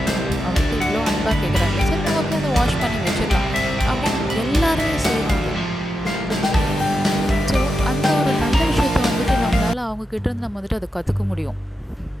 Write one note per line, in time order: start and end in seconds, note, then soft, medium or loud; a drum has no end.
0.00 0.57 C2 medium
0.00 0.55 C3 medium
0.00 0.56 G3 medium
0.00 0.56 C4 loud
0.07 0.32 C3 medium
0.07 0.31 G3 medium
0.07 0.32 C4 medium
0.07 0.32 E4 medium
0.07 0.32 G4 medium
0.07 0.42 C5 medium
0.07 snare loud
0.07 ride medium
0.32 0.44 G3 medium
0.32 0.45 C4 medium
0.32 ride medium
0.44 0.56 C4 soft
0.44 0.57 E4 soft
0.44 0.57 G4 medium
0.56 1.23 D2 medium
0.56 0.82 D3 medium
0.56 0.79 A3 medium
0.56 0.80 D4 medium
0.56 0.81 F#4 medium
0.56 0.81 A4 medium
0.56 0.82 D5 medium
0.56 kick loud
0.56 ride medium
0.80 0.94 A3 medium
0.80 0.93 F#4 medium
0.80 0.92 A4 medium
0.80 1.04 F#5 loud
0.80 ride medium
0.93 1.05 D4 soft
0.93 1.05 F#4 medium
0.93 1.06 A4 medium
1.05 1.31 D3 medium
1.05 1.28 A3 medium
1.05 1.29 D4 medium
1.05 1.30 F#4 medium
1.05 1.30 A4 medium
1.05 1.28 A5 medium
1.05 snare loud
1.05 ride loud
1.29 1.54 D3 medium
1.29 1.43 A3 medium
1.29 1.43 D4 medium
1.29 1.42 F#4 medium
1.29 1.41 A4 medium
1.29 1.54 B5 medium
1.29 kick medium
1.29 ride medium
1.42 1.55 D4 soft
1.42 1.55 F#4 soft
1.42 1.55 A4 medium
1.54 1.79 G1 medium
1.54 1.68 G2 medium
1.54 1.68 D3 medium
1.54 1.68 G3 medium
1.54 1.68 B3 medium
1.54 1.66 D4 medium
1.54 1.66 B4 medium
1.54 1.81 B5 loud
1.54 kick medium
1.54 ride loud
1.67 2.04 G3 soft
1.67 2.04 B3 soft
1.67 2.05 D4 soft
1.67 2.05 B4 medium
1.79 2.48 G1 medium
1.79 2.06 G5 medium
1.79 kick medium
1.79 ride medium
2.04 2.30 G2 medium
2.04 2.31 D3 medium
2.04 2.29 G3 medium
2.04 2.30 B3 medium
2.04 2.30 D4 loud
2.04 2.31 B4 medium
2.04 2.40 D5 loud
2.04 snare loud
2.04 ride medium
2.30 2.43 G3 medium
2.30 2.43 B3 medium
2.30 2.42 D4 medium
2.30 2.41 B4 medium
2.30 ride medium
2.43 2.55 G3 soft
2.43 2.56 B3 soft
2.43 2.56 D4 soft
2.43 2.56 B4 medium
2.54 3.22 F1 loud
2.54 3.29 F2 loud
2.54 3.28 C3 medium
2.54 2.79 F3 medium
2.54 2.79 C4 medium
2.54 2.80 F4 medium
2.54 2.81 A4 medium
2.54 2.81 D5 loud
2.54 kick loud
2.54 ride loud
2.80 2.93 F3 medium
2.80 2.93 C4 medium
2.80 2.92 F4 medium
2.80 2.91 A4 medium
2.80 3.05 E5 medium
2.80 ride medium
2.92 3.05 C4 soft
2.92 3.05 A4 medium
3.05 3.30 F3 medium
3.05 3.29 C4 medium
3.05 3.31 F4 medium
3.05 3.31 A4 medium
3.05 3.30 F5 medium
3.05 snare loud
3.05 ride medium
3.30 3.75 C2 medium
3.30 4.53 C3 loud
3.30 3.43 G3 medium
3.30 3.43 C4 medium
3.30 3.41 G4 medium
3.30 3.56 G5 medium
3.30 kick loud
3.30 ride medium
3.42 3.67 C4 soft
3.42 3.66 E4 medium
3.42 3.65 G4 medium
3.54 3.80 E5 loud
3.54 ride medium
3.66 4.04 C4 soft
3.66 4.05 E4 soft
3.66 4.04 G4 medium
3.79 4.55 C2 medium
3.79 4.05 G5 medium
3.79 kick medium
3.79 ride medium
4.04 4.30 C3 medium
4.04 4.29 G3 medium
4.04 4.30 C4 medium
4.04 4.30 E4 medium
4.04 4.31 G4 medium
4.04 4.30 A5 loud
4.04 snare loud
4.04 ride medium
4.30 4.43 G3 medium
4.30 4.43 C4 medium
4.30 4.42 E4 medium
4.30 4.41 G4 medium
4.30 4.37 B5 medium
4.30 ride medium
4.42 4.55 C4 soft
4.42 4.55 E4 medium
4.42 4.55 G4 medium
4.54 5.22 D2 medium
4.54 4.80 D3 medium
4.54 4.78 A3 medium
4.54 4.79 D4 medium
4.54 4.80 F#4 medium
4.54 4.80 A4 medium
4.54 4.80 D5 loud
4.54 kick loud
4.54 ride medium
4.79 4.92 A3 medium
4.79 4.93 D4 medium
4.79 4.92 F#4 medium
4.79 4.91 A4 medium
4.79 5.04 E5 medium
4.79 ride medium
4.92 5.04 D4 soft
4.92 5.04 F#4 medium
4.92 5.05 A4 medium
5.04 5.30 D3 medium
5.04 5.27 A3 medium
5.04 5.28 D4 medium
5.04 5.28 F#4 medium
5.04 5.29 A4 medium
5.04 5.29 F#5 medium
5.04 snare loud
5.04 ride loud
5.28 5.52 D2 medium
5.28 5.42 A3 medium
5.28 5.42 D4 medium
5.28 5.41 F#4 medium
5.28 5.39 A4 medium
5.28 6.05 F5 medium
5.28 kick medium
5.28 ride medium
5.41 5.55 D4 soft
5.41 5.55 F#4 medium
5.41 5.54 A4 medium
5.54 6.52 F2 loud
5.54 6.53 C3 loud
5.54 5.67 F3 medium
5.54 5.67 A3 medium
5.54 5.67 C4 medium
5.54 5.66 F4 medium
5.54 5.65 A4 medium
5.66 6.04 C4 soft
5.66 6.04 F4 medium
5.66 6.04 A4 medium
6.04 6.29 F3 medium
6.04 6.27 A3 loud
6.04 6.28 C4 medium
6.04 6.28 F4 loud
6.04 6.29 A4 loud
6.04 6.44 F5 medium
6.04 snare medium
6.28 6.41 A3 medium
6.28 6.42 C4 medium
6.28 6.41 F4 medium
6.28 6.40 A4 medium
6.28 snare loud
6.41 6.55 C4 soft
6.41 6.55 F4 medium
6.41 6.54 A4 medium
6.41 6.54 G5 medium
6.41 snare loud
6.53 7.21 G1 medium
6.53 6.79 G2 medium
6.53 6.79 D3 medium
6.53 6.78 G3 medium
6.53 6.79 B3 medium
6.53 6.80 D4 medium
6.53 8.51 G4 medium
6.53 8.51 B4 medium
6.53 6.80 B4 medium
6.53 8.51 D5 medium
6.53 6.78 A5 loud
6.53 kick loud
6.53 open hi-hat medium
6.79 7.03 G3 medium
6.79 7.04 B3 medium
6.79 7.04 D4 medium
6.79 7.31 G5 medium
6.79 open hi-hat medium
7.04 7.16 G2 medium
7.04 7.17 D3 medium
7.04 7.16 G3 medium
7.04 7.16 B3 medium
7.04 7.15 D4 medium
7.04 7.14 B4 medium
7.04 snare loud
7.04 open hi-hat medium
7.15 7.27 G3 soft
7.15 7.28 B3 medium
7.15 7.28 B4 medium
7.28 7.51 G1 medium
7.28 8.01 G2 medium
7.28 8.02 D3 medium
7.28 7.66 G3 medium
7.28 7.65 B3 medium
7.28 7.65 D4 medium
7.28 7.64 B4 medium
7.28 7.55 E5 medium
7.28 kick medium
7.28 open hi-hat medium
7.54 7.76 G1 loud
7.54 7.79 D5 loud
7.54 kick medium
7.54 open hi-hat medium
7.65 7.76 G3 soft
7.65 7.77 B3 soft
7.65 7.77 D4 soft
7.65 7.78 B4 medium
7.77 8.45 G1 medium
7.77 8.01 G3 medium
7.77 8.02 B3 medium
7.77 8.02 D4 medium
7.77 8.02 B4 medium
7.77 8.03 D5 medium
7.77 kick medium
7.77 open hi-hat medium
8.02 8.28 G2 medium
8.02 8.28 D3 medium
8.02 8.25 G3 loud
8.02 8.26 B3 medium
8.02 8.26 D4 medium
8.02 8.27 B4 loud
8.02 8.39 G5 medium
8.02 snare loud
8.02 open hi-hat medium
8.26 8.52 D3 medium
8.26 8.40 G3 medium
8.26 8.40 B3 medium
8.26 8.39 D4 medium
8.26 8.38 B4 medium
8.26 open hi-hat medium
8.31 8.53 G2 medium
8.39 8.53 G3 soft
8.39 8.53 B3 soft
8.39 8.52 D4 medium
8.39 8.53 B4 medium
8.39 8.54 A5 medium
8.52 9.20 A#1 loud
8.52 8.78 A#2 medium
8.52 8.78 D3 medium
8.52 8.77 F3 medium
8.52 8.77 A#3 medium
8.52 8.78 D4 medium
8.52 9.73 F4 medium
8.52 8.78 A#4 medium
8.52 9.73 A#4 medium
8.52 9.73 D5 medium
8.52 8.78 A#5 medium
8.52 kick loud
8.52 open hi-hat medium
8.78 9.02 F3 medium
8.78 9.03 A#3 medium
8.78 9.03 D4 medium
8.78 9.03 A#4 medium
8.78 9.28 A5 loud
8.78 open hi-hat medium
9.03 9.15 A#2 medium
9.03 9.16 D3 medium
9.03 9.16 F3 medium
9.03 9.16 A#3 medium
9.03 9.15 D4 medium
9.03 9.14 A#4 medium
9.03 snare loud
9.03 open hi-hat loud
9.15 9.26 F3 soft
9.15 9.27 A#3 medium
9.15 9.28 D4 medium
9.15 9.28 A#4 medium
9.27 9.50 A#1 medium
9.27 9.73 A#2 medium
9.27 9.65 F3 medium
9.27 9.64 A#3 medium
9.27 9.64 D4 medium
9.27 9.63 A#4 medium
9.27 9.53 G5 medium
9.27 kick medium
9.27 open hi-hat medium
9.52 9.73 A#1 medium
9.52 9.73 F5 loud
9.52 kick loud
9.52 open hi-hat loud
9.65 9.73 F3 soft
9.65 9.73 A#3 soft
9.65 9.73 D4 medium
9.65 9.73 A#4 medium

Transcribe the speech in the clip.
ஓ நம்மக்கிட்ட இவ்வளோ அன்பாக கேட்குறாங்களே சரி நம்ம போய் அதை வாஷ் பண்ணி வச்சிடலாம். அப்படின்னு எல்லாருமே செய்வாங்க. ஸோ அந்த ஒரு நல்ல விஷயத்த வந்துட்டு நம்மளால் அவங்கக்கிட்ட இருந்து நம்ம வந்துட்டு அதை கற்றுக்க முடியும்.